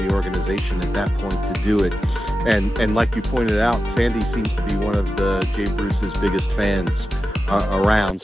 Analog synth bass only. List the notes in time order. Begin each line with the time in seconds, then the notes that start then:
0.34 G1
0.70 G1
0.82 G1
1.30 G1
1.79 G1
2.27 G1
2.64 G1
2.76 G1
3.24 G1
3.72 G1
4.21 G1
4.57 G1
4.69 G1
5.18 G1
5.66 G1
6.14 G1
6.51 G1
6.63 G1
7.11 G1
7.60 G1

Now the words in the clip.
the organization at that point to do it, and and like you pointed out, Sandy seems to be one of the Jay Bruce's biggest fans uh, around.